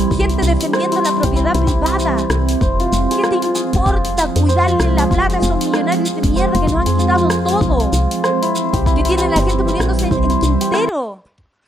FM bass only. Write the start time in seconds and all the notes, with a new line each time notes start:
0.11 C2
0.43 C2
1.23 C2
1.55 C2
2.30 C2
2.61 F1
2.92 F1
3.73 F1
4.36 F2
4.80 C2
5.11 F1
5.42 F1
6.23 F1
6.55 F1
6.67 C2
6.86 F2
7.61 C2
7.93 C2
8.73 C2
9.36 G1
9.80 A#1
10.11 C2
10.42 C2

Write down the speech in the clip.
Gente defendiendo la propiedad privada. ¿Qué te importa cuidarle la plata a esos millonarios de mierda que nos han quitado todo? Que tienen a la gente muriéndose en, en Quintero.